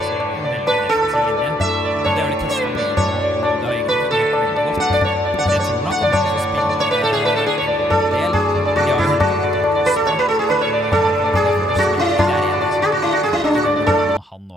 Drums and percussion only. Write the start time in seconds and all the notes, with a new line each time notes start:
0.20 tabla na
0.67 tabla na
1.13 tabla na
1.60 tabla na, tabla ge
2.06 tabla na, tabla ge
2.29 tabla te
2.53 tabla te
2.64 tabla te
2.75 tabla ke
2.87 tabla te
2.97 tabla na, tabla ge
3.43 tabla na
3.88 tabla na
4.33 tabla na
4.56 tabla na
4.77 tabla ke
4.90 tabla tin, tabla ge
5.01 tabla na, tabla ge
5.34 tabla ke
5.46 tabla tin, tabla ge
5.56 tabla na, tabla ge
5.91 tabla ke
6.02 tabla tin, tabla ge
6.13 tabla na, tabla ge
6.58 tabla na
6.79 tabla na
7.02 tabla na
7.24 tabla na
7.47 tabla na
7.91 tabla na, tabla ge
8.34 tabla na, tabla ge
8.55 tabla ge
8.77 tabla na, tabla ge
8.99 tabla ge
9.21 tabla na, tabla ge
9.64 tabla na
10.06 tabla na
10.49 tabla na
10.92 tabla na, tabla ge
11.34 tabla na, tabla ge
11.56 tabla ge
11.76 tabla na, tabla ge
11.98 tabla te
12.19 tabla na, tabla ge
12.62 tabla na
13.03 tabla na
13.45 tabla na
13.88 tabla na, tabla ge
14.09 tabla te